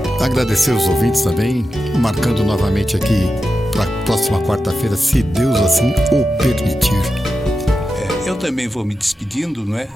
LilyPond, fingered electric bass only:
\new Staff \with { instrumentName = "Fingered electric bass" } { \clef bass \time 4/4 \key d \major \tempo 4 = 142 g,,2 d,2 | d,4 d,4 cis,4 b,,4 | a,,2 e,2 | d,4 e,4 d,4 cis,4 |
b,,2 fis,,2 | }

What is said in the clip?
agradecer os ouvintes também, marcando novamente aqui para a próxima quarta-feira, se Deus assim o permitir. É, eu também vou me despedindo, não é?